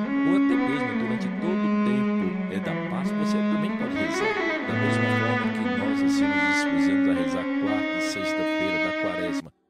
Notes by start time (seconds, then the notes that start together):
0.07 C#4
0.51 B3
0.95 A3
1.18 F#3
1.40 G#3
2.22 F#3
2.65 E3
2.86 F#3
3.04 G#3
3.69 A3
3.80 B3
3.87 C#4
3.96 D#4
4.06 E4
4.14 F#4
4.20 G#4 A4
4.30 G#4
4.36 E4 F#4
4.49 D#4
4.58 C#4
4.65 A2 B3
5.43 A3
5.65 B3
5.82 C#4
6.22 D4
6.66 C#4
7.16 C4
7.41 C#4
7.66 D#4
8.18 D#4
9.28 C#4